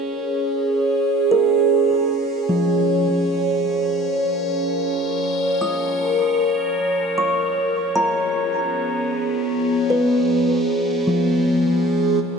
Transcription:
0, 0, Header, 1, 3, 480
1, 0, Start_track
1, 0, Tempo, 779221
1, 334, Time_signature, 3, 2, 24, 8
1, 7627, End_track
2, 0, Start_track
2, 0, Title_t, "Kalimba"
2, 0, Program_c, 0, 108
2, 0, Note_on_c, 0, 70, 75
2, 802, Note_off_c, 0, 70, 0
2, 809, Note_on_c, 0, 70, 53
2, 1535, Note_on_c, 0, 53, 45
2, 3001, Note_off_c, 0, 70, 0
2, 3458, Note_on_c, 0, 87, 57
2, 3724, Note_off_c, 0, 53, 0
2, 4422, Note_on_c, 0, 85, 56
2, 4512, Note_off_c, 0, 87, 0
2, 4901, Note_on_c, 0, 82, 66
2, 4994, Note_off_c, 0, 85, 0
2, 6099, Note_on_c, 0, 71, 56
2, 6820, Note_on_c, 0, 53, 48
2, 7087, Note_off_c, 0, 82, 0
2, 7627, Note_off_c, 0, 53, 0
2, 7627, Note_off_c, 0, 71, 0
2, 7627, End_track
3, 0, Start_track
3, 0, Title_t, "Ambient pad"
3, 0, Program_c, 1, 92
3, 0, Note_on_c, 1, 61, 73
3, 0, Note_on_c, 1, 68, 81
3, 0, Note_on_c, 1, 73, 73
3, 1759, Note_on_c, 1, 53, 72
3, 2474, Note_on_c, 1, 70, 86
3, 2927, Note_off_c, 1, 68, 0
3, 4808, Note_on_c, 1, 68, 70
3, 4866, Note_on_c, 1, 59, 91
3, 5394, Note_off_c, 1, 61, 0
3, 5801, Note_off_c, 1, 70, 0
3, 7627, Note_off_c, 1, 53, 0
3, 7627, Note_off_c, 1, 59, 0
3, 7627, Note_off_c, 1, 68, 0
3, 7627, Note_off_c, 1, 73, 0
3, 7627, End_track
0, 0, End_of_file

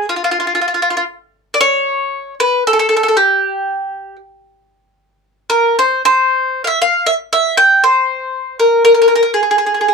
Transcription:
0, 0, Header, 1, 2, 480
1, 0, Start_track
1, 0, Key_signature, -4, "minor"
1, 0, Tempo, 512821
1, 68, Time_signature, 3, 2, 24, 8
1, 2948, Tempo, 519931
1, 9214, End_track
2, 0, Start_track
2, 0, Title_t, "Mandolin"
2, 0, Program_c, 0, 25
2, 86, Note_on_c, 0, 65, 63
2, 143, Note_off_c, 0, 65, 0
2, 153, Note_on_c, 0, 65, 39
2, 211, Note_off_c, 0, 65, 0
2, 225, Note_on_c, 0, 65, 60
2, 282, Note_off_c, 0, 65, 0
2, 294, Note_on_c, 0, 65, 50
2, 351, Note_off_c, 0, 65, 0
2, 373, Note_on_c, 0, 65, 47
2, 425, Note_off_c, 0, 65, 0
2, 440, Note_on_c, 0, 65, 39
2, 492, Note_off_c, 0, 65, 0
2, 514, Note_on_c, 0, 65, 47
2, 564, Note_off_c, 0, 65, 0
2, 575, Note_on_c, 0, 65, 43
2, 623, Note_off_c, 0, 65, 0
2, 635, Note_on_c, 0, 65, 41
2, 684, Note_off_c, 0, 65, 0
2, 695, Note_on_c, 0, 65, 40
2, 759, Note_off_c, 0, 65, 0
2, 769, Note_on_c, 0, 65, 54
2, 830, Note_off_c, 0, 65, 0
2, 846, Note_on_c, 0, 65, 42
2, 895, Note_off_c, 0, 65, 0
2, 907, Note_on_c, 0, 65, 55
2, 968, Note_off_c, 0, 65, 0
2, 1442, Note_on_c, 0, 74, 79
2, 1500, Note_off_c, 0, 74, 0
2, 1503, Note_on_c, 0, 73, 100
2, 2189, Note_off_c, 0, 73, 0
2, 2247, Note_on_c, 0, 71, 85
2, 2459, Note_off_c, 0, 71, 0
2, 2501, Note_on_c, 0, 69, 79
2, 2546, Note_off_c, 0, 69, 0
2, 2558, Note_on_c, 0, 69, 59
2, 2604, Note_off_c, 0, 69, 0
2, 2615, Note_on_c, 0, 69, 66
2, 2676, Note_off_c, 0, 69, 0
2, 2704, Note_on_c, 0, 69, 58
2, 2756, Note_off_c, 0, 69, 0
2, 2776, Note_on_c, 0, 69, 57
2, 2827, Note_off_c, 0, 69, 0
2, 2839, Note_on_c, 0, 69, 58
2, 2876, Note_off_c, 0, 69, 0
2, 2887, Note_on_c, 0, 69, 53
2, 2950, Note_off_c, 0, 69, 0
2, 2965, Note_on_c, 0, 67, 71
2, 3878, Note_off_c, 0, 67, 0
2, 5115, Note_on_c, 0, 70, 77
2, 5356, Note_off_c, 0, 70, 0
2, 5384, Note_on_c, 0, 72, 76
2, 5591, Note_off_c, 0, 72, 0
2, 5628, Note_on_c, 0, 72, 85
2, 6170, Note_off_c, 0, 72, 0
2, 6173, Note_on_c, 0, 77, 62
2, 6195, Note_off_c, 0, 77, 0
2, 6200, Note_on_c, 0, 76, 80
2, 6304, Note_off_c, 0, 76, 0
2, 6333, Note_on_c, 0, 77, 91
2, 6562, Note_on_c, 0, 76, 84
2, 6567, Note_off_c, 0, 77, 0
2, 6624, Note_off_c, 0, 76, 0
2, 6804, Note_on_c, 0, 76, 81
2, 7021, Note_off_c, 0, 76, 0
2, 7033, Note_on_c, 0, 79, 95
2, 7275, Note_off_c, 0, 79, 0
2, 7275, Note_on_c, 0, 72, 87
2, 7957, Note_off_c, 0, 72, 0
2, 7975, Note_on_c, 0, 70, 69
2, 8196, Note_off_c, 0, 70, 0
2, 8207, Note_on_c, 0, 70, 84
2, 8282, Note_off_c, 0, 70, 0
2, 8298, Note_on_c, 0, 70, 59
2, 8353, Note_off_c, 0, 70, 0
2, 8364, Note_on_c, 0, 70, 73
2, 8410, Note_off_c, 0, 70, 0
2, 8421, Note_on_c, 0, 70, 62
2, 8481, Note_off_c, 0, 70, 0
2, 8492, Note_on_c, 0, 70, 67
2, 8547, Note_off_c, 0, 70, 0
2, 8558, Note_on_c, 0, 70, 61
2, 8631, Note_off_c, 0, 70, 0
2, 8662, Note_on_c, 0, 68, 58
2, 8733, Note_off_c, 0, 68, 0
2, 8744, Note_on_c, 0, 68, 42
2, 8808, Note_off_c, 0, 68, 0
2, 8819, Note_on_c, 0, 68, 53
2, 8875, Note_off_c, 0, 68, 0
2, 8886, Note_on_c, 0, 68, 47
2, 8951, Note_off_c, 0, 68, 0
2, 8962, Note_on_c, 0, 68, 38
2, 9024, Note_off_c, 0, 68, 0
2, 9035, Note_on_c, 0, 68, 34
2, 9084, Note_off_c, 0, 68, 0
2, 9095, Note_on_c, 0, 68, 39
2, 9154, Note_off_c, 0, 68, 0
2, 9165, Note_on_c, 0, 68, 41
2, 9214, Note_off_c, 0, 68, 0
2, 9214, End_track
0, 0, End_of_file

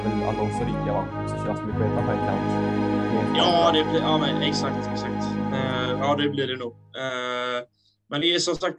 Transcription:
0, 0, Header, 1, 9, 480
1, 0, Start_track
1, 0, Key_signature, 5, "minor"
1, 0, Tempo, 500000
1, 8328, End_track
2, 0, Start_track
2, 0, Title_t, "Violin section"
2, 0, Program_c, 0, 48
2, 0, Note_on_c, 0, 80, 53
2, 1078, Note_off_c, 0, 80, 0
2, 1652, Note_on_c, 0, 80, 51
2, 5754, Note_off_c, 0, 80, 0
2, 8328, End_track
3, 0, Start_track
3, 0, Title_t, "Violin section"
3, 0, Program_c, 1, 48
3, 0, Note_on_c, 1, 68, 50
3, 1082, Note_off_c, 1, 68, 0
3, 1652, Note_on_c, 1, 68, 48
3, 5753, Note_off_c, 1, 68, 0
3, 8328, End_track
4, 0, Start_track
4, 0, Title_t, "Harp"
4, 0, Program_c, 2, 46
4, 0, Note_on_c, 2, 44, 39
4, 0, Note_on_c, 2, 59, 32
4, 0, Note_on_c, 2, 63, 33
4, 0, Note_on_c, 2, 68, 30
4, 1591, Note_off_c, 2, 44, 0
4, 1654, Note_on_c, 2, 44, 36
4, 1723, Note_on_c, 2, 56, 36
4, 1777, Note_off_c, 2, 59, 0
4, 1789, Note_on_c, 2, 59, 35
4, 1847, Note_off_c, 2, 63, 0
4, 1858, Note_on_c, 2, 63, 36
4, 1910, Note_off_c, 2, 68, 0
4, 1922, Note_on_c, 2, 68, 38
4, 1988, Note_on_c, 2, 75, 35
4, 5755, Note_off_c, 2, 44, 0
4, 5824, Note_off_c, 2, 56, 0
4, 5890, Note_off_c, 2, 59, 0
4, 5960, Note_off_c, 2, 63, 0
4, 6023, Note_off_c, 2, 68, 0
4, 6090, Note_off_c, 2, 75, 0
4, 8328, End_track
5, 0, Start_track
5, 0, Title_t, "Viola section"
5, 0, Program_c, 3, 48
5, 0, Note_on_c, 3, 56, 45
5, 483, Note_off_c, 3, 56, 0
5, 521, Note_on_c, 3, 59, 45
5, 654, Note_off_c, 3, 59, 0
5, 655, Note_on_c, 3, 61, 47
5, 1064, Note_off_c, 3, 61, 0
5, 1070, Note_on_c, 3, 63, 45
5, 1633, Note_off_c, 3, 63, 0
5, 1644, Note_on_c, 3, 63, 48
5, 1646, Note_on_c, 3, 59, 46
5, 5746, Note_off_c, 3, 63, 0
5, 5747, Note_off_c, 3, 59, 0
5, 8328, End_track
6, 0, Start_track
6, 0, Title_t, "Cello section"
6, 0, Program_c, 4, 48
6, 0, Note_on_c, 4, 56, 46
6, 1084, Note_off_c, 4, 56, 0
6, 1654, Note_on_c, 4, 56, 44
6, 5756, Note_off_c, 4, 56, 0
6, 8328, End_track
7, 0, Start_track
7, 0, Title_t, "Timpani"
7, 0, Program_c, 5, 47
7, 1653, Note_on_c, 5, 44, 33
7, 5754, Note_off_c, 5, 44, 0
7, 8328, End_track
8, 0, Start_track
8, 0, Title_t, "Double bass section"
8, 0, Program_c, 6, 48
8, 0, Note_on_c, 6, 32, 44
8, 462, Note_off_c, 6, 32, 0
8, 532, Note_on_c, 6, 32, 45
8, 1013, Note_off_c, 6, 32, 0
8, 1076, Note_on_c, 6, 32, 42
8, 1582, Note_off_c, 6, 32, 0
8, 1642, Note_on_c, 6, 32, 46
8, 5743, Note_off_c, 6, 32, 0
8, 8328, End_track
9, 0, Start_track
9, 0, Title_t, "Tuba"
9, 0, Program_c, 7, 58
9, 0, Note_on_c, 7, 32, 41
9, 460, Note_off_c, 7, 32, 0
9, 534, Note_on_c, 7, 32, 43
9, 1014, Note_off_c, 7, 32, 0
9, 1077, Note_on_c, 7, 32, 44
9, 1497, Note_off_c, 7, 32, 0
9, 1649, Note_on_c, 7, 32, 47
9, 5750, Note_off_c, 7, 32, 0
9, 8328, End_track
0, 0, End_of_file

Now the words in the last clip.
väl Alonso ryka va? Och så kör Aspilicueta på en kant. James Ja, det blir, ja men exakt, exakt. Eh, ja, det blir det nog. Eh, men det är som sagt